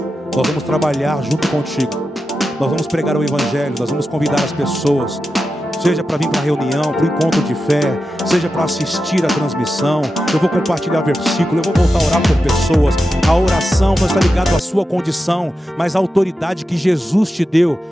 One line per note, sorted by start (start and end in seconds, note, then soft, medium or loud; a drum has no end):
0.00 1.90 F3 medium
0.00 0.10 A4 medium
0.00 1.90 E5 medium
0.00 1.90 A5 medium
0.32 0.46 G3 medium
0.32 0.46 C4 medium
0.32 0.46 E4 medium
0.32 0.46 F4 medium
0.32 0.46 A4 medium
0.32 closed hi-hat medium
0.44 snare loud
0.44 closed hi-hat soft
0.68 0.83 G3 medium
0.68 0.83 C4 medium
0.68 0.83 E4 medium
0.68 0.84 F4 medium
0.68 0.84 A4 medium
0.82 closed hi-hat medium
0.94 closed hi-hat soft
1.06 1.39 G3 medium
1.06 1.39 C4 medium
1.06 1.40 E4 medium
1.06 1.40 F4 medium
1.06 1.40 A4 medium
1.31 closed hi-hat medium
1.42 1.89 G3 medium
1.42 1.89 C4 medium
1.42 1.89 E4 medium
1.42 1.89 F4 medium
1.42 1.89 A4 loud
1.42 snare loud
1.42 closed hi-hat soft
1.67 1.88 A3 medium
1.67 1.88 A4 medium
1.80 closed hi-hat medium
1.91 2.06 G3 medium
1.91 2.06 A#3 medium
1.91 2.06 D4 medium
1.91 2.06 F4 medium
1.91 3.87 G4 medium
1.91 2.07 A4 medium
1.91 3.86 F5 medium
1.91 closed hi-hat soft
2.16 snare soft
2.29 2.43 G3 medium
2.29 2.43 A#3 medium
2.29 2.78 C4 medium
2.29 2.43 D4 medium
2.29 2.43 F4 medium
2.29 2.43 A4 medium
2.29 2.78 C5 medium
2.29 closed hi-hat medium
2.41 snare loud
2.41 closed hi-hat soft
2.65 2.80 G3 medium
2.65 2.80 A#3 medium
2.65 2.80 D4 medium
2.65 2.80 F4 medium
2.65 2.81 A4 medium
2.78 closed hi-hat medium
2.90 closed hi-hat soft
3.02 3.36 G3 medium
3.02 3.36 A#3 medium
3.02 3.36 D4 medium
3.02 3.36 F4 medium
3.02 3.37 A4 medium
3.28 closed hi-hat medium
3.38 3.85 G3 medium
3.38 3.85 A#3 medium
3.38 3.85 D4 medium
3.38 3.86 F4 medium
3.38 3.86 A4 loud
3.38 snare loud
3.38 closed hi-hat soft
3.77 closed hi-hat medium
3.88 5.83 F3 medium
3.88 4.03 G3 medium
3.88 4.03 C4 medium
3.88 4.03 E4 medium
3.88 4.03 F4 medium
3.88 4.03 A4 medium
3.88 5.83 E5 medium
3.88 5.83 A5 medium
3.88 closed hi-hat soft
4.26 4.39 G3 medium
4.26 4.39 C4 medium
4.26 4.40 E4 medium
4.26 4.40 F4 medium
4.26 4.40 A4 medium
4.26 closed hi-hat medium
4.37 snare loud
4.37 closed hi-hat soft
4.62 4.77 G3 medium
4.62 4.77 C4 medium
4.62 4.77 E4 medium
4.62 4.77 F4 medium
4.62 4.77 A4 medium
4.75 closed hi-hat medium
4.87 closed hi-hat soft
4.99 5.33 G3 medium
4.99 5.33 C4 medium
4.99 5.33 E4 medium
4.99 5.33 F4 medium
4.99 5.34 A4 medium
5.24 closed hi-hat medium
5.35 5.82 G3 medium
5.35 5.82 C4 medium
5.35 5.82 E4 medium
5.35 5.82 F4 medium
5.35 5.83 A4 loud
5.35 snare loud
5.35 closed hi-hat soft
5.61 5.82 A3 medium
5.61 5.82 A4 medium
5.73 closed hi-hat medium
5.85 6.00 G3 medium
5.85 6.00 A#3 medium
5.85 6.00 D4 medium
5.85 6.00 F4 medium
5.85 7.80 G4 medium
5.85 6.00 A4 medium
5.85 7.80 F5 medium
5.85 closed hi-hat soft
6.09 snare soft
6.22 6.36 G3 medium
6.22 6.36 A#3 medium
6.22 6.36 D4 medium
6.22 6.36 F4 medium
6.22 6.36 A4 medium
6.22 closed hi-hat medium
6.34 snare loud
6.34 closed hi-hat soft
6.59 6.74 G3 medium
6.59 6.74 A#3 medium
6.59 6.74 D4 medium
6.59 6.74 F4 medium
6.59 6.74 A4 medium
6.71 7.40 C4 medium
6.71 7.40 C5 medium
6.71 closed hi-hat medium
6.83 closed hi-hat soft
6.96 7.30 G3 medium
6.96 7.30 A#3 medium
6.96 7.30 D4 medium
6.96 7.30 F4 medium
6.96 7.30 A4 medium
7.21 closed hi-hat medium
7.32 7.79 G3 medium
7.32 7.79 A#3 medium
7.32 7.79 D4 medium
7.32 7.79 F4 medium
7.32 7.79 A4 loud
7.32 snare loud
7.32 closed hi-hat soft
7.70 closed hi-hat medium
7.82 9.77 F3 medium
7.82 7.97 G3 medium
7.82 7.97 C4 medium
7.82 7.97 E4 medium
7.82 7.97 F4 medium
7.82 7.97 A4 medium
7.82 9.77 E5 medium
7.82 9.77 A5 medium
7.82 closed hi-hat soft
8.19 8.33 G3 medium
8.19 8.33 C4 medium
8.19 8.33 E4 medium
8.19 8.33 F4 medium
8.19 8.33 A4 medium
8.19 closed hi-hat medium
8.31 snare loud
8.31 closed hi-hat soft
8.56 8.70 G3 medium
8.56 8.71 C4 medium
8.56 8.71 E4 medium
8.56 8.71 F4 medium
8.56 8.71 A4 medium
8.69 closed hi-hat medium
8.80 closed hi-hat soft
8.93 9.27 G3 medium
8.93 9.27 C4 medium
8.93 9.27 E4 medium
8.93 9.27 F4 medium
8.93 9.27 A4 medium
9.18 closed hi-hat medium
9.29 9.76 G3 medium
9.29 9.76 C4 medium
9.29 9.76 E4 medium
9.29 9.76 F4 medium
9.29 9.76 A4 loud
9.29 snare loud
9.29 closed hi-hat medium
9.53 9.75 A3 medium
9.53 9.75 A4 medium
9.67 closed hi-hat medium
9.78 9.93 G3 medium
9.78 9.93 A#3 medium
9.78 9.93 D4 medium
9.78 9.93 F4 medium
9.78 11.73 G4 medium
9.78 9.94 A4 medium
9.78 11.73 F5 medium
9.78 closed hi-hat soft
10.03 snare soft
10.16 10.30 G3 medium
10.16 10.30 A#3 medium
10.16 10.65 C4 medium
10.16 10.30 D4 medium
10.16 10.30 F4 medium
10.16 10.30 A4 medium
10.16 10.65 C5 medium
10.16 closed hi-hat medium
10.28 snare loud
10.28 closed hi-hat medium
10.52 10.67 G3 medium
10.52 10.67 A#3 medium
10.52 10.67 D4 medium
10.52 10.67 F4 medium
10.52 10.67 A4 medium
10.66 closed hi-hat medium
10.77 closed hi-hat soft
10.89 11.23 G3 medium
10.89 11.23 A#3 medium
10.89 11.23 D4 medium
10.89 11.23 F4 medium
10.89 11.23 A4 medium
11.15 closed hi-hat medium
11.25 11.72 G3 medium
11.25 11.72 A#3 medium
11.25 11.72 D4 medium
11.25 11.73 F4 medium
11.25 11.73 A4 loud
11.25 snare loud
11.25 closed hi-hat medium
11.64 closed hi-hat medium
11.75 12.01 F2 loud
11.75 13.70 F3 medium
11.75 11.90 G3 medium
11.75 11.90 C4 medium
11.75 11.90 E4 medium
11.75 11.90 F4 medium
11.75 11.90 A4 medium
11.75 13.70 E5 medium
11.75 13.70 A5 loud
11.75 kick loud
11.75 closed hi-hat medium
11.75 crash loud
12.00 12.09 F1 loud
12.00 open hi-hat loud
12.12 12.22 F2 soft
12.12 12.26 G3 medium
12.12 12.26 C4 medium
12.12 12.27 E4 medium
12.12 12.27 F4 medium
12.12 12.27 A4 medium
12.12 closed hi-hat medium
12.24 12.43 F2 loud
12.24 kick loud
12.24 snare loud
12.24 closed hi-hat medium
12.49 12.67 F1 medium
12.49 12.64 G3 medium
12.49 12.64 C4 medium
12.49 12.64 E4 medium
12.49 12.64 F4 medium
12.49 12.64 A4 loud
12.49 open hi-hat loud
12.62 closed hi-hat medium
12.74 12.92 F2 medium
12.74 kick loud
12.74 closed hi-hat medium
12.86 13.20 G3 medium
12.86 13.20 C4 medium
12.86 13.20 E4 medium
12.86 13.20 F4 medium
12.86 13.20 A4 medium
12.98 13.08 F1 medium
12.98 open hi-hat loud
13.11 13.20 F1 medium
13.11 closed hi-hat medium
13.23 13.32 F2 medium
13.23 13.69 G3 loud
13.23 13.69 C4 medium
13.23 13.69 E4 medium
13.23 13.69 F4 medium
13.23 13.69 A4 loud
13.23 kick loud
13.23 snare loud
13.23 closed hi-hat medium
13.47 13.57 F1 loud
13.47 13.69 A3 medium
13.47 13.69 A4 medium
13.47 open hi-hat loud
13.61 closed hi-hat medium
13.72 13.98 G2 loud
13.72 13.87 G3 medium
13.72 13.87 A#3 medium
13.72 13.87 D4 medium
13.72 13.87 F4 medium
13.72 14.59 G4 medium
13.72 13.87 A4 loud
13.72 14.59 F5 medium
13.72 kick loud
13.72 closed hi-hat medium
13.96 14.06 G1 loud
13.96 snare soft
13.96 open hi-hat loud
14.09 14.19 G2 soft
14.09 14.23 G3 medium
14.09 14.23 A#3 medium
14.09 14.23 D4 medium
14.09 14.23 F4 medium
14.09 14.23 A4 medium
14.09 closed hi-hat medium
14.21 14.39 G2 loud
14.21 kick loud
14.21 snare loud
14.21 closed hi-hat medium
14.46 14.59 G1 loud
14.46 14.59 G3 medium
14.46 14.59 A#3 medium
14.46 14.59 D4 medium
14.46 14.59 F4 medium
14.46 14.59 A4 medium
14.46 open hi-hat loud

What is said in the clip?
nós vamos trabalhar junto contigo nós vamos pregar o Evangelho, nós vamos convidar as pessoas, seja para vir para a reunião, para o encontro de fé, seja para assistir a transmissão. Eu vou compartilhar versículo, eu vou voltar a orar por pessoas. A oração não está ligada à sua condição, mas à autoridade que Jesus te deu.